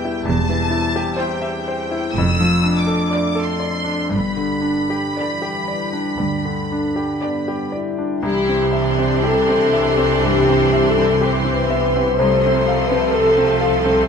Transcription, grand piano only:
Already playing: E2 B2 E4 G4 B4 E5
0.05 E4
0.25 E2
0.49 E3
0.71 E4
0.96 G4
1.17 C5
1.42 E5
1.68 C5
1.91 E4
2.18 F2
2.40 F3
2.64 D4
2.87 A4
3.11 D5
3.35 A4
3.60 D5
3.84 D4
4.09 G2
4.37 D3
4.62 D4
4.90 G4
5.17 D5
5.42 G4
5.68 D5
5.93 D4
6.18 G2
6.45 D3
6.72 D4
6.96 G4
7.21 D5
7.48 G4
7.72 D5
7.98 D4
8.23 C2
8.49 C4
8.72 E5
8.98 C4
9.23 G4
9.49 C4
9.73 E5
9.98 C4
10.23 G2
10.49 C4
10.73 E5
10.98 C4
11.21 G4
11.44 C4
11.70 E5
11.96 C4
12.19 C2
12.46 C4
12.68 F5
12.91 C4
13.15 A4
13.38 C4
13.61 F5
13.85 C4

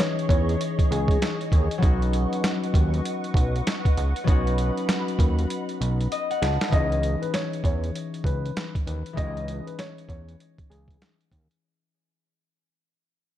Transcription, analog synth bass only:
0.29 E2
0.91 C#2
1.52 D#2
1.83 B1
2.74 D#2
3.34 B1
3.97 C#2
4.28 B1
5.19 D#2
5.81 B1
6.42 C#2
6.73 C#2
7.64 E2
8.24 C#2
8.87 D#2
9.18 C#2
10.09 E2
10.71 C#2
11.32 D#2

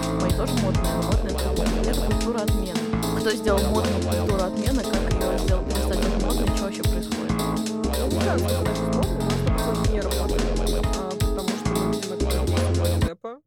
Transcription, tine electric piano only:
Already playing: A3 C4 D#4 C5
0.47 A3 C4 D#4 G#4
0.75 A3 C4 D#4 G#4
0.84 A3 C4 D#4 C5
2.11 A3 C4 D#4 G#4
2.48 A3 C4 D#4 G#4
3.03 A3 C4 D#4 G#4
4.29 A3 C4 D#4 C5
4.84 A3 C4 D#4 G#4
5.11 A3 C4 D#4 G#4
5.21 A3 C4 D#4 C5
6.47 A3 C4 D#4 G#4
6.85 A3 C4 D#4 G#4
7.39 A3 C4 D#4 G#4
8.66 A3 C4 D#4 C5
9.20 A3 C4 D#4 G#4
9.47 A3 C4 D#4 G#4
9.57 A3 C4 D#4 C5
10.84 A3 C4 D#4 G#4
11.21 A3 C4 D#4 G#4
11.75 A3 C4 D#4 G#4
13.02 A3 C4 D#4 C5

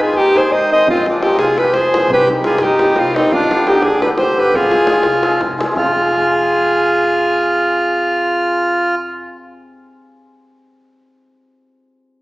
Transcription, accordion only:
0.00 F4
0.17 D#4
0.36 G#4
0.54 C5
0.75 C5
0.91 C4
1.10 D4
1.26 D#4
1.40 F4
1.62 G4
1.76 G#4
2.13 G4
2.45 F4
2.64 D#4
2.99 C4
3.16 C4
3.34 D4
3.68 D#4
3.84 D4
4.05 G4
4.20 G4
4.39 G4
4.55 F4
5.77 F4

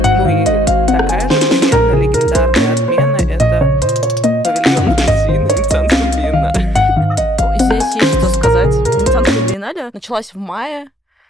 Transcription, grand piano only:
0.04 F#5
0.25 F5
0.46 D#5
0.67 F5
0.88 F#5
1.09 G#5
1.30 C5
1.72 A#4
1.93 G#4
2.14 A#4
2.35 C5
2.56 C#5
2.88 C5
2.98 C#5
3.40 D#5
3.61 C#5
3.82 C5
4.03 C#5
4.24 D#5
4.45 F5
4.66 F#5
4.87 F5
5.08 D#5
5.29 C5
5.49 C#5
5.70 D#5
5.92 F5
6.24 D#5
6.33 F5
6.75 F#5
6.96 F5
7.18 D#5
7.38 F5
7.60 F#5
7.80 G#5
8.01 C5
8.43 A#4
8.64 G#4
8.85 A#4
9.06 C5
9.27 C#5

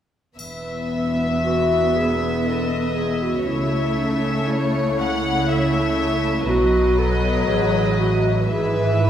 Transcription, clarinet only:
1.45 F#4
1.96 G#4
2.46 A4
2.95 G#4
3.23 F#4
3.47 E4
3.98 D#4
4.22 C#4
4.47 E4
6.48 F#4
6.98 A4
7.49 G#4
7.99 F#4
8.50 G#4
9.00 E4

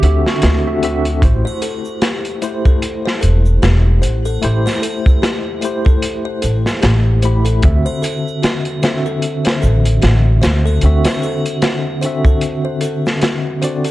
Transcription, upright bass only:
0.02 D2
0.43 D2
1.23 A1
3.23 E1
3.63 E1
4.03 A1
4.44 A1
6.44 A1
6.83 A1
7.64 D2
9.63 A1
10.03 A1
10.43 D2
10.83 D2

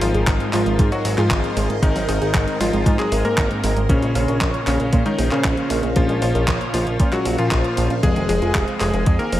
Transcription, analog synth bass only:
0.01 G#1
0.14 G#1
0.27 G#1
0.53 G#1
0.66 G#1
0.79 G#2
1.05 G#1
1.18 G#2
1.31 G#1
1.57 G#1
1.69 G#1
1.83 G#1
1.95 G#1
2.08 G#1
2.21 G#1
2.34 G#1
2.60 G#1
2.73 G#1
2.86 G#2
3.12 G#1
3.25 G#2
3.38 G#1
3.63 G#1
3.76 G#1
3.89 A#1
4.02 A#1
4.15 A#1
4.28 A#1
4.41 A#1
4.67 A#1
4.80 A#1
4.93 A#2
5.18 A#1
5.32 A#2
5.44 A#1
5.70 A#1
5.83 A#1
5.96 A#1
6.09 A#1
6.22 A#1
6.35 A#1
6.48 A#1
6.74 A#1
6.87 A#1
7.00 A#2
7.25 A#1
7.38 A#2
7.52 A#1
7.77 A#1
7.90 A#1
8.03 F1
8.16 F1
8.29 F1
8.42 F1
8.55 F1
8.81 F1
8.94 F1
9.07 F2
9.32 F1

